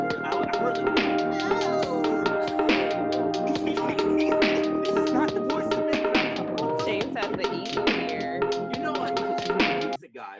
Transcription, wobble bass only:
0.10 2.18 D#1 loud
2.16 2.36 A#1 medium
2.69 2.89 D#1 medium
2.91 3.54 A#1 loud
3.56 5.63 D#1 loud
5.62 5.81 A#1 medium
6.15 6.35 D#1 medium
6.36 6.50 A#1 medium
6.48 6.68 F1 medium
7.01 9.08 F1 loud
9.07 9.26 D#1 medium
9.60 9.80 F1 medium

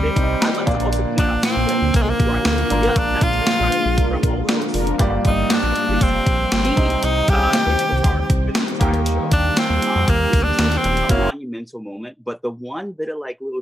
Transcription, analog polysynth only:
3.98 4.09 D4 medium
3.98 4.09 F4 medium
3.98 4.09 A#4 medium
4.23 4.34 D4 medium
4.23 4.34 F4 medium
4.23 4.34 A#4 medium
4.49 4.59 D4 medium
4.49 4.59 F4 medium
4.49 4.59 A#4 medium
4.74 4.96 D4 loud
4.74 4.96 F4 medium
4.74 4.96 A#4 loud

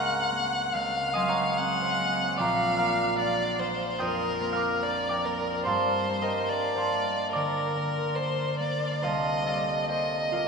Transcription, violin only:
0.00 0.75 F#5 medium
0.73 1.58 F5 medium
1.57 2.38 F#5 medium
2.39 3.17 F5 medium
3.19 3.61 D5 medium
3.59 4.03 C5 medium
4.01 4.84 A#4 medium
4.83 5.27 D5 medium
5.25 5.66 A#4 medium
5.66 6.50 C5 medium
6.49 7.32 D5 medium
7.32 8.17 A#4 medium
8.15 8.59 C5 medium
8.59 9.05 D5 medium
9.03 9.90 D#5 medium
9.90 10.48 D#5 medium

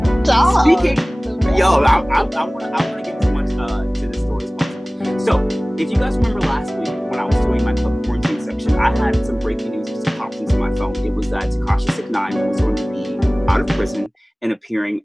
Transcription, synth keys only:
0.02 1.25 A3 loud
0.02 1.26 B3 medium
0.02 1.27 D4 medium
0.07 1.27 F#4 medium
0.07 1.28 B4 loud
1.38 1.63 A3 medium
1.38 1.64 B3 medium
1.42 1.65 D4 medium
1.42 1.66 F#4 medium
1.42 1.67 C#5 medium
1.66 3.20 A3 medium
1.66 3.20 B3 medium
1.66 3.22 D4 medium
1.71 1.86 F#4 medium
1.71 1.86 D5 medium
1.87 2.30 F#4 medium
1.87 2.30 D5 medium
2.33 2.58 E5 medium
2.61 2.78 A4 medium
2.61 2.78 F#5 medium
2.80 3.04 E5 medium
3.07 3.24 F#4 soft
3.07 3.49 D5 medium
3.20 4.83 G3 medium
3.20 4.83 B3 medium
3.20 4.85 D4 medium
3.25 4.85 F#4 medium
3.25 4.86 B4 medium
5.00 5.26 G3 medium
5.00 5.27 B3 medium
5.00 5.28 D4 medium
5.06 5.29 F#4 medium
5.06 5.30 B4 medium
5.29 5.87 G3 medium
5.29 5.88 B3 medium
5.29 5.89 D4 medium
5.34 5.90 F#4 medium
5.34 5.90 A4 medium
5.93 6.75 G3 medium
5.93 6.76 B3 medium
5.93 6.41 D4 medium
5.98 6.42 F#4 medium
5.98 6.43 B4 loud
6.40 6.67 A4 medium
6.40 6.67 F#5 medium
6.68 6.86 G4 medium
6.68 6.86 E5 medium
6.87 7.13 F#4 medium
6.87 7.13 D5 medium
7.13 7.30 D4 medium
7.13 7.34 B4 medium
7.28 8.52 A3 loud
7.28 8.53 B3 medium
7.28 8.53 D4 loud
7.33 8.54 F#4 medium
7.33 8.55 B4 loud
8.66 8.90 A3 medium
8.66 8.91 B3 medium
8.66 8.92 D4 medium
8.71 8.93 F#4 medium
8.71 8.94 C#5 loud
8.92 10.47 A3 medium
8.92 10.47 B3 medium
8.92 10.49 D4 medium
8.97 10.50 F#4 medium
8.97 10.51 A4 loud
10.47 12.10 G3 medium
10.47 12.11 B3 medium
10.47 12.12 D4 medium
10.52 12.13 F#4 medium
10.52 12.13 B4 medium
12.29 12.54 G3 medium
12.29 12.55 B3 medium
12.29 12.56 D4 medium
12.34 12.56 F#4 medium
12.34 12.57 C#5 medium
12.55 13.14 G3 medium
12.55 13.15 B3 medium
12.55 13.16 D4 medium
12.61 13.16 F#4 medium
12.61 13.17 A4 medium
13.19 14.02 G3 medium
13.19 13.30 A#3 medium
13.19 14.04 D4 medium
13.24 14.06 B3 medium
13.24 14.05 F#4 medium
13.24 14.05 D5 medium

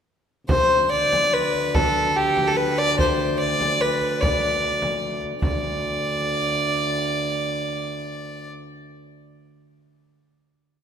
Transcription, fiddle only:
0.49 0.91 C5 medium
0.91 1.34 D5 medium
1.33 1.76 B4 medium
1.75 2.17 A4 medium
2.16 2.49 G4 medium
2.47 2.58 A4 medium
2.56 2.80 B4 medium
2.78 2.99 D5 medium
2.99 3.38 C5 medium
3.40 3.82 D5 medium
3.81 4.23 B4 medium
4.21 5.22 D5 medium
5.42 8.51 D5 medium

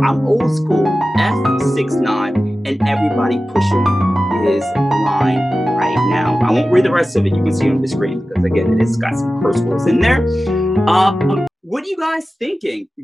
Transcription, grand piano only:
0.10 0.24 C#3 soft
0.10 0.24 G#3 soft
0.10 0.25 C4 medium
0.70 0.90 F#3 medium
0.70 0.91 G#3 soft
0.70 0.91 C#4 soft
0.70 0.91 F4 medium
0.70 0.85 F#5 medium
0.85 1.00 G#5 medium
1.01 1.16 A#5 medium
1.16 1.31 B5 medium
1.30 1.88 A#3 medium
1.30 1.88 C4 soft
1.30 1.88 F#4 medium
1.30 1.46 C6 medium
1.45 1.55 D#6 loud
1.91 2.34 C4 medium
1.91 2.34 D#4 soft
1.91 2.34 F4 medium
2.82 2.96 G#5 medium
2.96 3.11 F5 medium
3.10 3.31 A#3 medium
3.10 3.31 B3 medium
3.10 3.31 C#4 medium
3.10 3.31 F#4 medium
3.10 3.53 F#5 medium
3.56 3.71 A#5 medium
3.71 4.28 B3 medium
3.71 4.28 C#4 medium
3.71 4.28 F4 medium
3.71 3.86 B5 medium
3.86 4.01 D6 loud
4.01 4.16 C#6 medium
4.16 4.31 B5 medium
4.30 4.51 G#3 medium
4.30 4.51 A#3 medium
4.30 4.51 F4 medium
4.30 4.46 A#5 medium
4.46 4.61 C#5 medium
4.61 4.76 F5 medium
4.76 4.91 G#5 medium
4.91 5.06 A#5 loud
5.06 5.21 G#5 loud
5.21 5.36 F#5 medium
5.36 5.51 F5 medium
5.51 5.94 F#3 medium
5.51 5.94 A#3 medium
5.51 5.94 D#4 medium
5.51 5.66 F#5 medium
5.67 5.81 G#5 medium
5.82 5.96 A#5 loud
5.97 6.11 B5 loud
6.11 6.31 F3 medium
6.11 6.31 A3 medium
6.11 6.32 D#4 medium
6.11 6.26 A5 medium
6.27 6.41 G#5 medium
6.42 6.56 F#5 medium
6.56 7.27 D#5 medium
6.71 6.91 C#3 medium
6.71 6.91 G#3 medium
6.71 6.92 C4 medium
7.31 7.74 D#3 medium
7.31 7.74 F3 medium
7.31 7.74 B3 medium
7.91 8.11 D#3 medium
7.91 8.11 F#3 medium
7.91 8.12 A#3 medium
8.51 8.71 D#3 medium
8.51 8.71 F#3 medium
8.51 8.71 A3 medium
9.11 9.36 C#3 medium
9.11 9.36 C#4 medium
9.41 9.66 F3 medium
9.41 9.66 F4 medium
9.71 9.83 C#3 medium
9.71 9.83 C#4 medium
9.86 10.11 F3 medium
9.86 10.11 F4 medium
10.16 10.41 A#3 medium
10.16 10.41 A#4 medium
10.47 10.71 F#3 medium
10.47 10.71 F#4 medium
10.77 11.01 G#3 medium
10.77 11.01 G#4 medium
11.06 11.31 F#3 medium
11.06 11.31 F#4 medium
11.36 11.47 F4 medium
11.36 11.47 F5 medium

